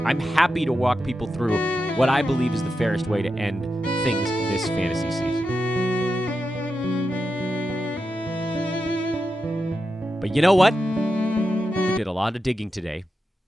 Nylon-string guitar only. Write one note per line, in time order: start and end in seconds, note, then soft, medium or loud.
0.00 0.70 G#2 medium
0.00 0.39 E3 soft
0.00 0.14 G#3 medium
0.25 0.64 G#3 soft
0.49 0.74 E3 soft
0.74 3.02 G2 medium
1.00 1.41 D3 soft
1.26 1.67 E3 soft
1.51 1.92 D4 medium
1.77 2.17 E3 soft
2.02 2.43 D3 medium
2.27 2.68 E3 soft
2.53 2.95 D3 soft
2.79 3.06 E3 medium
3.07 5.45 A2 medium
3.34 3.76 A3 soft
3.61 4.03 E3 medium
3.86 4.29 C#4 medium
4.13 4.55 E4 medium
4.40 4.83 C#4 medium
4.67 5.10 E3 medium
4.95 5.38 C#4 medium
5.22 5.49 E4 medium
5.49 7.94 B2 medium
5.76 6.18 F#3 medium
6.01 6.45 B3 soft
6.28 6.73 D4 medium
6.55 7.01 B3 soft
6.84 7.29 F#3 soft
7.12 7.57 B3 soft
7.40 7.86 F#3 soft
7.70 7.98 B3 medium
7.97 9.67 A2 medium
8.27 8.73 E3 soft
8.55 9.02 D4 soft
8.86 9.32 E4 medium
9.14 9.60 D4 soft
9.43 9.72 E3 soft
9.72 10.54 A2 medium
10.02 10.29 C#4 soft
10.30 10.54 C#4 soft
10.30 10.54 E4 medium
10.57 10.95 D3 medium
10.96 11.32 F#3 soft
10.96 11.32 D4 medium
11.37 11.71 F#3 medium
11.37 11.72 D4 medium
11.76 11.98 F#3 medium
11.76 11.98 D4 medium